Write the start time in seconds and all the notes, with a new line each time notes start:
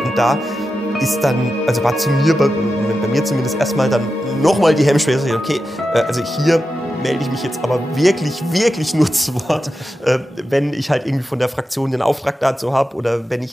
Already playing: G#3 A#3 D#4 F#4 A#4
0.00 C#5
0.88 C#5
0.95 D#5
1.92 C#5
5.31 D#6
5.78 E3 E5
5.95 B3
6.08 F#4
6.23 G#4